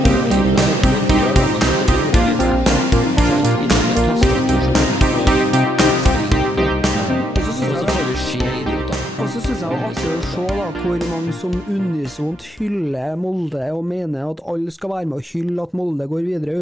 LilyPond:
<<
  \new Staff \with { instrumentName = "Synth keys" } { \time 4/4 \key c \dorian \tempo 4 = 115 << { r2 r8 bes''8 g''8 ees''8 | r1 | r2 r8 g''8 ees''4 | r1 |
r2 r8 a''16 g''16 f''8 ees''8 | r1 | r1 | } \\ { <c' ees' g'>8 <c' ees' g'>8 <c' ees' g'>8 <c' ees' g'>8 <c' ees' g'>8 <c' ees' g'>8 <c' ees' g'>8 <c' ees' g'>8 | <bes d' f'>8 <bes d' f'>8 <bes d' f'>8 <bes d' f'>8 <bes d' f'>8 <bes d' f'>8 <bes d' f'>8 <bes d' f'>8 | <c' ees' g'>8 <c' ees' g'>8 <c' ees' bes'>8 <c' ees' g'>8 <c' ees' g'>8 <c' ees' g'>8 <c' ees' g'>8 <c' ees' g'>8 | <c' ees' g'>8 <c' ees' g'>8 <c' ees' g'>8 <c' ees' g'>8 <c' ees' g'>8 <c' ees' g'>8 <c' ees' g'>8 <c' ees' g'>8 |
<c' ees' a'>8 <c' ees' g'>8 <c' ees' g'>8 <c' ees' g'>8 <c' ees' g'>8 <c' ees' g'>8 <c' ees' g'>8 <c' ees' g'>8 | <bes d' f'>8 <bes d' f'>8 <bes d' f'>8 <bes d' f'>8 <bes d' f'>8 <bes d' f'>8 <bes d' f'>8 <bes d' f'>8 | <bes d' f'>8 <bes d' f'>8 <bes d' f'>8 <bes d' f'>8 <bes d' g'>8 <bes d' g'>8 <bes d' f'>8 <bes d' g'>8 | } >> }
  \new Staff \with { instrumentName = "Synth pluck" } { \time 4/4 \key c \dorian c'16 c'16 g'8 ees'8 ees'16 d'16 ees'16 ees'16 f'16 f'16 g'16 f'16 f'16 g'16 | d'16 d'16 g'8 f'8 f'16 ees'16 f'16 f'16 g'16 g'16 a'16 f'16 f'16 g'16 | c'16 c'16 g'8 ees'8 ees'16 d'16 ees'16 ees'16 f'16 f'16 g'16 f'16 f'16 g'16 | ees'16 g'16 ees'8 g'16 g'16 d'16 ees'16 d'16 ees'16 d'8 ees'16 c'16 d'16 ees'16 |
ees'16 g'16 ees'8 g'16 g'16 d'16 ees'16 d'16 ees'16 d'8 ees'16 c'16 d'16 ees'16 | d'16 f'16 d'8 f'16 f'16 d'16 ees'16 d'16 ees'16 d'8 ees'16 c'16 d'16 ees'16 | d'16 f'16 d'8 f'16 f'16 d'16 ees'16 d'16 ees'16 d'8 ees'16 c'16 d'16 ees'16 | }
  \new Staff \with { instrumentName = "String machine" } { \time 4/4 \key c \dorian << { <c g ees'>1 | <f f'>1 | <c g ees'>1 | <c g ees'>1~ |
<c g ees'>1 | <f d'>1~ | <f d'>1 | } \\ { c'1 | bes1 | r1 | bes1 |
c'1 | bes1 | a1 | } >> }
  \new Staff \with { instrumentName = "Tine electric piano" } { \time 4/4 \key c \dorian bes8 g2 r4. | bes8 c'4. d'8 bes4 bes8 | c'2.~ c'8 r8 | r1 |
r1 | r1 | r1 | }
  \new Staff \with { instrumentName = "Analog synth bass" } { \clef bass \time 4/4 \key c \dorian c,16 r16 c,16 c,16 c,16 r16 c16 r16 c,16 r16 c16 r16 c,16 r16 c,16 r16 | bes,,16 r16 bes,,16 bes,,16 bes,,16 r16 bes,16 r16 bes,,16 r16 bes,16 r16 bes,,16 r16 bes,,16 r16 | c,16 r16 c,16 c,16 c,16 r16 c16 r16 c,16 r16 c16 r16 c,16 r16 c,16 r16 | c,16 r16 c,16 c,16 c,16 r16 c16 r16 c,16 r16 c16 r16 c,16 r16 c,16 r16 |
c,16 r16 c,16 c,16 c,16 r16 c16 r16 c,16 r16 c16 r16 c,16 r16 c,16 r16 | bes,,16 r16 bes,,16 bes,,16 bes,,16 r16 bes,16 r16 bes,,16 r16 bes,16 r16 bes,,16 r16 bes,,16 r16 | bes,,16 r16 bes,,16 bes,,16 bes,,16 r16 bes,16 r16 bes,,16 r16 bes,16 r16 bes,,16 r16 bes,,16 r16 | }
  \new DrumStaff \with { instrumentName = "Drums" } \drummode { \time 4/4 <hh bd>8 hh8 <hh sn>8 <hh bd>8 <hh bd>8 <hh bd>8 <hc hh sn>8 <hh bd>8 | <hh bd>8 hh8 <hh sn>8 <hh bd>8 <hh bd>8 hh8 <hc hh sn>8 hh8 | <hh bd>8 hh8 <hh sn>8 <hh bd>8 <hh bd>8 hh8 <hc hh sn>8 <hh bd>8 | bd4 sn4 bd4 sn4 |
bd4 sn4 bd4 sn8 bd8 | bd4 sn4 bd4 sn4 | bd4 r4 bd8 bd8 r8 bd8 | }
>>